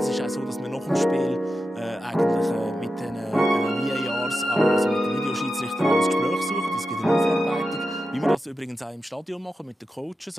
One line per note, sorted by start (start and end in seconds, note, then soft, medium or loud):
0.00 0.88 G#3 medium
0.00 0.88 B3 medium
0.00 0.89 D#4 medium
0.00 0.90 F#4 medium
0.00 0.90 A#4 medium
0.89 2.11 F#3 medium
0.89 2.11 C#4 medium
0.89 2.12 D#4 medium
0.89 2.13 F4 medium
0.94 1.01 G#4 medium
1.01 2.17 A#4 medium
2.13 3.34 F2 medium
2.13 3.31 G#3 medium
2.13 3.35 A#3 medium
2.13 3.33 C#4 medium
2.18 3.34 F4 medium
2.18 3.37 A#4 medium
3.33 4.54 G#3 medium
3.33 4.56 C#4 medium
3.33 4.56 F4 medium
3.33 4.57 F#4 medium
3.37 4.58 A#4 medium
3.37 3.65 C#6 loud
3.68 4.86 F6 medium
4.56 5.78 G#3 medium
4.56 5.78 B3 medium
4.56 5.79 D#4 medium
4.60 5.80 F#4 medium
4.60 5.80 A#4 medium
4.90 5.78 D#6 medium
5.79 7.00 F#3 medium
5.79 7.01 C#4 medium
5.79 7.02 D#4 medium
5.79 6.09 C#6 loud
5.83 7.02 F4 medium
5.83 5.91 G#4 medium
5.91 7.06 A#4 medium
6.13 7.00 C#6 medium
7.03 8.24 F2 medium
7.03 8.21 G#3 medium
7.03 8.25 A#3 medium
7.03 8.23 C#4 medium
7.03 7.50 D#6 medium
7.08 8.24 F4 medium
7.08 8.26 A#4 medium
7.52 7.64 C#6 medium
7.66 7.93 F6 medium
8.23 8.35 G#3 medium
8.23 8.35 C#4 medium
8.23 8.35 F4 medium
8.23 8.35 F#4 medium
8.28 8.35 A#4 medium